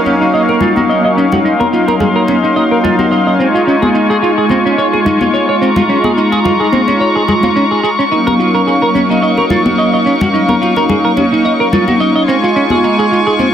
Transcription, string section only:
Already playing: D#4 A#4 C#6
1.45 C6
3.40 F4 G#5 C#6
5.62 A#5
8.12 D#4 A#4
12.28 F4 G#5 C#6

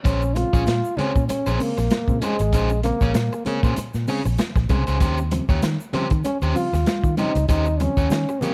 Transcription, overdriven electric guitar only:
0.04 C#4 G#4 C5
0.36 muted overdriven electric guitar stroke
0.53 C#4 G#4 C#5
0.67 muted overdriven electric guitar stroke
0.99 C#4 G#4 C5
1.16 muted overdriven electric guitar stroke
1.29 muted overdriven electric guitar stroke
1.47 C#4 G#4 C5
1.61 muted overdriven electric guitar stroke
1.78 muted overdriven electric guitar stroke
1.92 muted overdriven electric guitar stroke
2.22 C#4 G#4 C5
2.41 muted overdriven electric guitar stroke
2.54 C#4 G#4 C5
2.71 muted overdriven electric guitar stroke
2.85 muted overdriven electric guitar stroke
3.02 C#4 G#4 C#5
3.15 muted overdriven electric guitar stroke
3.33 muted overdriven electric guitar stroke
3.46 C#4 G#4 C#5
3.64 C#4 G#4 C5
3.78 muted overdriven electric guitar stroke
4.08 C#4 G#4 C#5
4.25 muted overdriven electric guitar stroke
4.39 muted overdriven electric guitar stroke
4.56 muted overdriven electric guitar stroke
4.70 C#4 G#4 C5
4.87 C#4 G#4 C5
5.00 C#4 G4 C5
5.32 muted overdriven electric guitar stroke
5.49 C#4 G4 C#5
5.63 muted overdriven electric guitar stroke
5.94 C#4 G4 C5
6.11 muted overdriven electric guitar stroke
6.25 muted overdriven electric guitar stroke
6.42 C#4 G4 C5
6.56 muted overdriven electric guitar stroke
6.74 muted overdriven electric guitar stroke
6.88 muted overdriven electric guitar stroke
7.18 C#4 G4 C5
7.36 muted overdriven electric guitar stroke
7.49 C#4 G4 C5
7.67 muted overdriven electric guitar stroke
7.80 muted overdriven electric guitar stroke
7.97 C#4 G4 C#5
8.11 muted overdriven electric guitar stroke
8.29 muted overdriven electric guitar stroke
8.43 C#4 G4 C#5

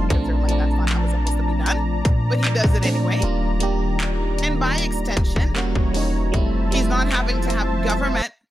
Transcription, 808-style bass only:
0.11 A#1
2.05 A#2
2.64 A#2
3.23 D#1
5.17 D1
5.36 E1
5.76 E1
6.34 F1

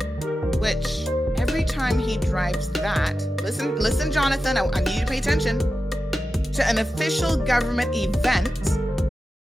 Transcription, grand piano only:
Already playing: D5
0.21 A#4
0.43 C5
0.64 D5
0.85 D5
1.06 C5
1.37 D5
1.48 D#5
1.91 A4
2.12 C5
2.33 D5
2.54 D5
2.75 D#5
3.17 D5
3.60 A#4
3.81 C5
4.02 D5
4.23 D5
4.44 C5
4.75 D5
4.86 F#5
5.28 A4
5.50 C5
5.71 D5
5.92 D5
6.13 D#5
6.55 D5
6.98 A#4
7.19 C5
7.40 D5
7.61 D5
7.83 C5
8.13 D5
8.24 D#5
8.67 A4
8.88 C5

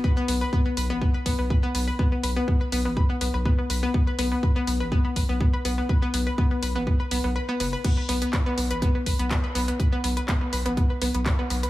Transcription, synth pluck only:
0.04 B4
0.17 B3
0.28 B3
0.41 B4
0.53 B3
0.66 B3
0.77 B4
0.90 B3
1.02 B3
1.14 B4
1.26 B3
1.39 B3
1.50 B4
1.63 B3
1.75 B3
1.88 B4
1.99 B3
2.12 B3
2.23 B4
2.36 B3
2.48 B3
2.61 B4
2.72 B3
2.85 B3
2.97 B4
3.10 B3
3.21 B3
3.34 B4
3.46 B3
3.59 B3
3.70 B4
3.83 B3
3.94 B3
4.07 B4
4.19 B3
4.32 B3
4.43 B4
4.56 B3
4.67 B3
4.80 B4
4.92 B3
5.05 B3
5.16 B4
5.29 B3
5.41 B3
5.53 B4
5.65 B3
5.78 B3
5.89 B4
6.02 B3
6.14 B3
6.27 B4
6.38 B3
6.51 B3
6.63 B4
6.75 B3
6.87 B3
7.00 B4
7.11 B3
7.24 B3
7.36 B4
7.49 B3
7.60 B3
7.73 B4
7.84 B3
7.97 B4
8.09 B3
8.22 B3
8.33 B4
8.46 B3
8.58 B3
8.71 B4
8.82 B3
8.95 B3
9.06 B4
9.19 B3
9.31 B3
9.44 B4
9.55 B3
9.68 B3
9.80 B4
9.93 B3
10.04 B3
10.17 B4
10.28 B3
10.41 B3
10.53 B4
10.66 B3
10.77 B3
10.90 B4
11.02 B3
11.15 B3
11.26 B4
11.39 B3
11.50 B3
11.63 B4

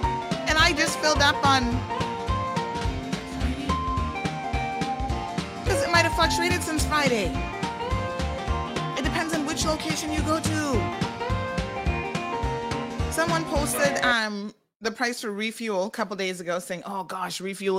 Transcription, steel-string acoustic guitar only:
0.03 D#3 A#3 C#4 F#4
0.20 A#3 C#4 F#4
0.30 D#3 A#3 C#4 F#4
0.48 A#3 C#4 F#4
0.59 A#2 F3 G#3 D4 F4
0.76 G#3 D4 F4
0.86 F3 G#3 D4 F4
1.05 G#3 D4 F4
1.15 A#2 F3 G#3 D4 F4
1.33 G#3 D4 F4
1.43 F3 G#3 D4 F4
1.61 G#3 D4 F4
1.70 A#2 F3 G#3 D4 F4
1.89 G#3 D4 F4
1.98 F3 G#3 D4 F4
2.17 G#3 D4 F4
2.26 A#2 F3 G#3 D4 F4
2.45 G#3 D4 F4
2.55 F3 G#3 D4 F4
2.73 G#3 D4 F4
2.83 F2 C3 D#3 A3 C4 F4
3.01 D#3 A3 C4 F4
3.12 D#3 A3 C4 F4
3.29 D#3 A3 C4 F4
3.40 F2 C3 D#3 A3 C4 F4
3.58 D#3 A3 C4 F4
3.68 D#3 A3 C4 F4
3.86 D#3 A3 C4 F4
3.96 D#3 A#3 C#4 G4
4.14 A#3 C#4 G4
4.24 D#3 A#3 C#4 G4
4.43 A#3 C#4 G4
4.53 D#3 A#3 C#4 G4
4.72 A#3 C#4 G4
4.82 D#3 A#3 C#4 G4
5.00 A#3 C#4 G4
5.08 A#2 F3 G#3 D4 F4
5.27 G#3 D4 F4
5.37 F3 G#3 D4 F4
5.55 G#3 D4 F4
5.66 A#2 F3 G#3 D4 F4
5.84 G#3 D4 F4
5.94 F3 G#3 D4 F4
6.11 G#3 D4 F4
6.21 F2 C3 D#3 A3 C4 F4
6.39 D#3 A3 C4 F4
6.49 D#3 A3 C4 F4
6.67 D#3 A3 C4 F4
6.76 F2 C3 D#3 A3 C4 F4
6.94 D#3 A3 C4 F4
7.04 D#3 A3 C4 F4
7.22 D#3 A3 C4 F4
7.33 A#2 F3 G#3 D4 F4
7.52 G#3 D4 F4
7.61 F3 G#3 D4 F4
7.80 G#3 D4 F4
7.90 A#2 F3 G#3 D4 F4
8.08 G#3 D4 F4
8.18 F3 G#3 D4 F4
8.36 G#3 D4 F4
8.46 D#3 A#3 C#4 G4
8.64 A#3 C#4 G4
8.74 D#3 A#3 C#4 G4
8.94 A#3 C#4 G4
9.04 D#3 A#3 C#4 G4
9.22 A#3 C#4 G4
9.32 D#3 A#3 C#4 G4
9.51 A#3 C#4 G4
9.61 A#2 F3 G#3 D4 F4
9.79 G#3 D4 F4
9.88 F3 G#3 D4 F4
10.07 G#3 D4 F4
10.17 A#2 F3 G#3 D4 F4
10.35 G#3 D4 F4
10.44 F3 G#3 D4 F4
10.63 G#3 D4 F4
10.72 A#2 F3 G#3 D4 F4
10.90 G#3 D4 F4
11.00 F3 G#3 D4 F4
11.19 G#3 D4 F4
11.29 A#2 F3 G#3 D4 F4
11.47 G#3 D4 F4
11.57 F3 G#3 D4 F4
11.74 G#3 D4 F4
11.85 D#3 A#3 C#4 G4
12.04 A#3 C#4 G4
12.14 D#3 A#3 C#4 G4
12.33 A#3 C#4 G4
12.42 D#3 A#3 C#4 G4
12.61 A#3 C#4 G4
12.71 D#3 A#3 C#4 G4
12.89 A#3 C#4 G4
12.98 D#3 A#3 C#4 F#4
13.16 A#3 C#4 F#4
13.26 D#3 A#3 C#4 F#4
13.46 A#3 C#4 F#4
13.55 D#3 A#3 C#4 F#4
13.74 A#3 C#4 F#4
13.84 D#3 A#3 C#4 F#4
14.02 A#3 C#4 F#4

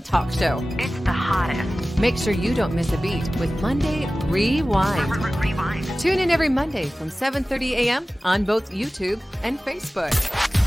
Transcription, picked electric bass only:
0.13 B1
0.61 B1
0.84 F#2
1.05 F#2
1.29 B1
1.53 F#1
1.76 D#2
1.97 E1
2.43 E1
2.67 B1
2.89 B1
3.13 E1
3.35 B1
3.59 E1
3.81 F#1
4.28 F#1
4.51 C#2
4.73 C#2
4.97 F#1
5.19 C#2
5.42 G#1
5.66 G#1
6.13 G#1
6.35 D#2
6.58 A1
6.81 A1
7.03 E1
7.27 A1

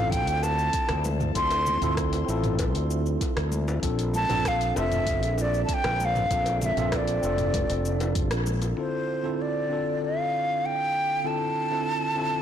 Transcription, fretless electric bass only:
Already playing: A1
0.27 D2
0.90 D2
1.36 D2
1.82 D2
2.29 A1
2.74 D2
3.37 D2
3.83 A#1
4.31 A#1
4.76 F1
5.22 A#1
5.84 A#1
6.31 A#1
6.77 A#1
7.23 F1
7.70 F1
8.31 A#1

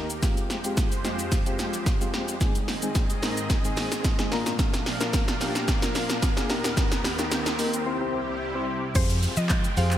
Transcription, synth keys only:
Already playing: A#3 D#4 G4 A#4
0.22 G#3 C4 F4 G4
0.64 G#3 C4 F4 G4
1.04 G#3 C4 F4 G4
1.46 G#3 C4 F4 G4
2.01 G#3 C4 F4 G4
2.41 G#3 C4 D#4 G#4
2.82 G#3 C4 D#4 G#4
3.23 G#3 C4 D#4 A#4
3.64 G#3 C4 D#4 G#4
4.19 G#3 C4 D#4 G#4
4.32 A#3 D4 F4 A#4
5.00 A#3 D4 F4 A#4
5.40 A#3 D4 F4 G4
5.82 A#3 D4 F4 A#4
6.37 A#3 D4 F4 G#4
6.50 A#3 D#4 G4 A#4
7.19 A#3 D#4 G4 A#4
7.59 A#3 D#4 G4 A#4
7.86 C4 E4 G4 C5
8.01 C4 E4 G4 C5
8.55 C4 E4 G4 C5
8.95 C4 F4 G4 G#4 C5
9.77 C4 F4 G4 G#4 C5

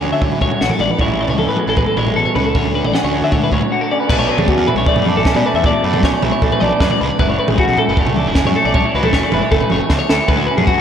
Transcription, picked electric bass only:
Already playing: D2
0.12 D3
0.41 D2
0.61 A1
0.79 A1
1.00 A1
1.27 C#2
1.47 A2
1.67 A1
1.96 A1
2.17 A1
2.35 C#2
2.55 D2
2.83 A1
3.04 D2
3.22 D3
3.52 D2
4.10 B1
4.37 D2
4.57 E2
4.75 B1
4.97 F#2
5.17 B1
5.35 B2
5.54 E2
5.84 F#2
6.03 B1
6.22 B1
6.42 B1
6.62 B1
6.80 F#2
7.01 C#2
7.19 F#1
7.49 A1
7.68 B1
7.88 F#1
8.06 C#2
8.26 F#1
8.46 F#2
8.65 B1
8.94 C#2
9.13 F#1
9.32 F#1
9.51 F#1
9.71 F#1
9.91 C#2
10.10 D2
10.28 D2
10.57 F#2

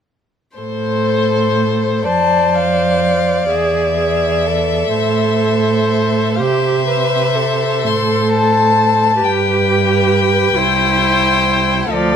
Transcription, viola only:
0.59 A4
2.05 C5
3.49 G#4
3.97 G#4
4.47 A4
6.40 G4
6.88 B4
7.35 A4
9.21 G4
10.57 E4
11.92 F3

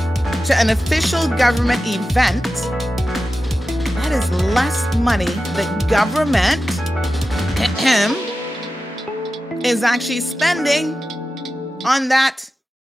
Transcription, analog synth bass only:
Already playing: E2
0.69 E2
1.39 D2
1.57 A2
2.10 B1
3.51 B1
4.22 E2
4.92 E2
6.33 E2
7.04 D2
7.39 F#2
7.57 E2

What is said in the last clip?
to an official government event, that is less money that government is actually spending on that